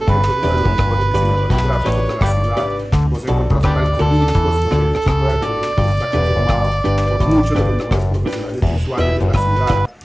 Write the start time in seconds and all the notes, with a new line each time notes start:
Already playing: A4
0.07 G1 G2 B4, kick, closed hi-hat
0.30 closed hi-hat
0.43 E1 E2 D4 G4 B4 D5, closed hi-hat
0.65 F#1 F#2, kick, closed hi-hat
0.78 G1 G2, kick, cross-stick, closed hi-hat
1.01 closed hi-hat
1.14 G1 G2 D4 G4 B4 D5, closed hi-hat
1.36 G4 B4 D5, closed hi-hat
1.50 B1 B2 E4 G4 B4, kick, closed hi-hat
1.73 closed hi-hat
1.85 A1 A2 D4 G4 B4 C#5 D5, cross-stick, closed hi-hat
2.09 cross-stick
2.21 G1 G2 G4 B4 D5, kick, cross-stick, closed hi-hat
2.44 closed hi-hat
2.57 D4 G4 B4 D5, closed hi-hat
2.79 closed hi-hat
2.92 D2 D3, kick, closed hi-hat
3.15 closed hi-hat
3.27 B1 B2 D4 F#4 A4 D5, closed hi-hat
3.50 C#2 C#3, kick, closed hi-hat
3.63 D2 D3 G4 B4 D5, kick, cross-stick, closed hi-hat
3.85 closed hi-hat
3.99 D2 D3 D4 F#4 A4 D5, closed hi-hat
4.22 F#4 A4 D5, closed hi-hat
4.35 E2 E3, kick, closed hi-hat
4.57 closed hi-hat
4.70 D2 D3 D4 F#4 A4 D5, cross-stick, closed hi-hat
4.93 A4, cross-stick, closed hi-hat
5.06 C#2 C#3 A4, kick, cross-stick, closed hi-hat
5.29 closed hi-hat
5.41 D4 F#4 A4 D5, closed hi-hat
5.64 closed hi-hat
5.77 G1 G2, kick, closed hi-hat
6.00 closed hi-hat
6.13 E1 E2 D4 G4 B4, closed hi-hat
6.36 F#1 F#2
6.49 G1 G2, kick, cross-stick, closed hi-hat
6.71 closed hi-hat
6.84 G1 G2 D4 G4 B4, closed hi-hat
7.06 D4 G4 B4, closed hi-hat
7.20 A1 A2, kick, closed hi-hat
7.43 closed hi-hat
7.55 G1 G2 D4 G4 B4, cross-stick, closed hi-hat
7.79 cross-stick, closed hi-hat
7.91 F#1 F#2, kick, cross-stick, closed hi-hat
8.14 closed hi-hat
8.26 D4 G4 B4, open hi-hat
8.50 closed hi-hat
8.63 E1 E2, kick, crash
8.98 E1 E2 E4 G4 B4 E5, closed hi-hat
9.20 F#1 F#2, closed hi-hat
9.34 G1 G2 B4, kick, cross-stick, closed hi-hat
9.56 closed hi-hat
9.69 G1 G2 E4 G4 B4, kick, closed hi-hat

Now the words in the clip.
tiempo es uno de los mejores diseñadores gráficos de la ciudad. Vos encontrás un Alcolíricos, donde el equipo de Alcolíricos está conformado por muchos de los mejores profesionales visuales de la ciudad.